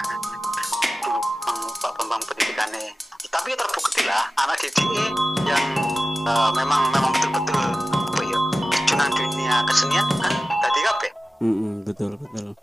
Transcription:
0.04 0.23 C6 loud
0.04 closed hi-hat medium
0.23 0.42 D#6 medium
0.23 closed hi-hat medium
0.44 0.72 C6 medium
0.44 closed hi-hat soft
0.54 closed hi-hat medium
0.63 closed hi-hat medium
0.63 open hi-hat medium
0.72 0.82 A#5 medium
0.72 closed hi-hat medium
0.83 clap loud
0.83 closed hi-hat medium
1.02 1.21 G#5 medium
1.02 closed hi-hat medium
1.22 1.41 C6 medium
1.22 closed hi-hat medium
1.42 1.61 D#6 medium
1.42 closed hi-hat medium
1.49 closed hi-hat medium
1.56 closed hi-hat medium
1.62 closed hi-hat medium
1.69 closed hi-hat medium
1.75 closed hi-hat medium
1.81 closed hi-hat medium
2.01 closed hi-hat medium
2.22 closed hi-hat medium
2.41 clap loud
2.41 closed hi-hat medium
2.61 closed hi-hat medium
2.67 closed hi-hat medium
2.74 closed hi-hat soft
2.81 closed hi-hat medium
3.00 closed hi-hat medium
3.20 closed hi-hat medium
3.39 closed hi-hat medium
3.59 closed hi-hat soft
3.69 closed hi-hat medium
3.79 closed hi-hat medium
3.79 open hi-hat medium
3.86 closed hi-hat medium
3.92 closed hi-hat medium
3.98 clap loud
3.98 closed hi-hat medium
4.18 closed hi-hat medium
4.38 closed hi-hat medium
4.58 closed hi-hat medium
4.63 closed hi-hat medium
4.68 closed hi-hat medium
4.73 closed hi-hat soft
4.77 4.97 G#1 loud
4.77 4.96 C6 loud
4.77 kick loud
4.77 closed hi-hat medium
4.97 5.35 G#1 loud
4.97 5.16 D#6 medium
4.97 closed hi-hat medium
5.17 5.45 C6 medium
5.17 closed hi-hat medium
5.37 5.75 G#1 loud
5.37 kick loud
5.37 closed hi-hat medium
5.46 5.74 A#5 medium
5.56 clap loud
5.56 closed hi-hat medium
5.76 6.91 G#1 loud
5.76 5.95 G#5 medium
5.76 closed hi-hat medium
5.83 closed hi-hat medium
5.90 closed hi-hat soft
5.96 6.33 C6 medium
5.96 closed hi-hat medium
6.16 closed hi-hat medium
6.36 6.54 C6 loud
6.36 closed hi-hat medium
6.55 6.74 D#6 medium
6.55 closed hi-hat medium
6.75 7.03 C6 medium
6.75 closed hi-hat soft
6.85 closed hi-hat medium
6.95 7.52 G#1 loud
6.95 kick medium
6.95 closed hi-hat medium
6.95 open hi-hat medium
7.04 7.14 A#5 medium
7.04 closed hi-hat medium
7.14 clap loud
7.14 closed hi-hat medium
7.33 7.52 G#5 medium
7.33 closed hi-hat medium
7.54 7.64 G#1 loud
7.54 7.72 C6 medium
7.54 kick medium
7.54 closed hi-hat medium
7.64 7.92 G#1 loud
7.64 kick loud
7.74 7.92 D#6 medium
7.74 closed hi-hat medium
7.80 closed hi-hat medium
7.87 closed hi-hat medium
7.93 8.12 G#1 loud
7.93 8.12 C6 loud
7.93 kick loud
7.93 closed hi-hat medium
8.00 closed hi-hat medium
8.07 closed hi-hat medium
8.13 8.51 G#1 loud
8.13 8.32 D#6 medium
8.13 closed hi-hat medium
8.33 8.61 C6 medium
8.33 closed hi-hat medium
8.53 8.91 G#1 loud
8.53 kick medium
8.53 closed hi-hat medium
8.63 8.90 A#5 medium
8.72 clap loud
8.72 closed hi-hat medium
8.92 9.83 G#1 loud
8.92 9.11 G#5 medium
8.92 closed hi-hat medium
8.99 closed hi-hat medium
9.05 closed hi-hat soft
9.12 9.49 C6 medium
9.12 closed hi-hat medium
9.32 closed hi-hat medium
9.51 9.70 C6 medium
9.51 closed hi-hat medium
9.71 9.90 D#6 medium
9.71 closed hi-hat medium
9.81 10.09 G1 loud
9.91 10.19 C6 medium
9.91 closed hi-hat soft
10.01 closed hi-hat medium
10.11 10.30 G#1 loud
10.11 kick medium
10.11 closed hi-hat medium
10.11 open hi-hat medium
10.17 10.30 A#5 medium
10.17 closed hi-hat medium
10.24 closed hi-hat medium
10.30 kick loud
10.30 snare medium
10.50 10.69 G#5 medium
10.70 10.88 C6 medium
10.90 11.03 D#6 medium

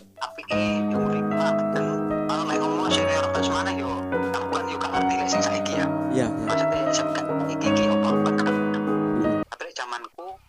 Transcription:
0.50 0.92 G#2 soft
0.50 1.33 D#5 medium
0.95 1.70 D#3 soft
0.95 1.70 B3 soft
0.95 1.71 G#4 soft
1.31 2.12 E5 medium
1.73 2.49 D#3 soft
1.73 2.50 B3 soft
1.73 2.50 G#4 soft
2.10 2.93 D#5 medium
2.52 2.89 D#3 soft
2.52 2.90 B3 soft
2.52 2.90 G#4 soft
2.87 3.30 F#2 soft
2.91 4.13 C#5 medium
3.34 4.10 F#3 soft
3.34 4.11 C#4 soft
3.34 4.11 A#4 soft
4.12 4.90 F#3 soft
4.12 4.90 C#4 soft
4.12 4.50 A#4 soft
4.12 4.53 B4 medium
4.52 4.93 A#4 medium
4.93 5.30 F#3 soft
4.93 5.30 C#4 soft
4.93 5.31 A#4 soft
4.93 5.33 F#5 medium
5.32 5.72 G2 soft
5.32 6.50 D#5 medium
5.73 6.46 D#3 soft
5.73 6.47 C#4 soft
5.73 6.47 A#4 soft
6.47 7.25 D#3 soft
6.47 7.26 C#4 soft
6.47 7.25 A#4 soft
6.47 6.88 E5 medium
6.86 7.67 D#5 medium
7.29 7.65 D#3 soft
7.29 7.65 C#4 soft
7.29 7.65 A#4 soft
7.64 8.05 G#2 medium
7.64 8.47 C#5 medium
8.09 8.84 D#3 soft
8.09 8.84 B3 soft
8.09 8.84 G#4 soft
8.46 9.26 B4 medium
8.87 9.43 D#3 soft
8.87 9.43 B3 soft
8.87 9.43 G#4 soft
9.24 9.43 D#5 medium

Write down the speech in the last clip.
tapi eh yang unik mang dan kalau lagi ngomong senioritas mana yo aku kan yo gak ngerti lek sing saiki ya Iya, iya. maksudnya SMK saiki iki yo aku kan gak mudeng Heeh. tapi lek zamanku